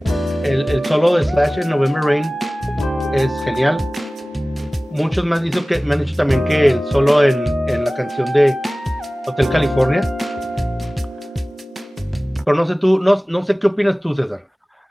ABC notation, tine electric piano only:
X:1
M:4/4
L:1/8
Q:"Swing 16ths" 1/4=77
K:Ephr
V:1 name="Tine electric piano"
[A,DE^FB]6- [A,DEFB] [A,DEGc]- | [A,DEGc]6- [A,DEGc] z | [_B,_EFGc]8 | [_B,DFGc]8 |]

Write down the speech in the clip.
el, solo de Slash en November Rain es genial. Muchos me han dicho, que, me han dicho también que el solo en, en la canción de Hotel California. Pero no sé tú, no, no sé qué opinas tú, César.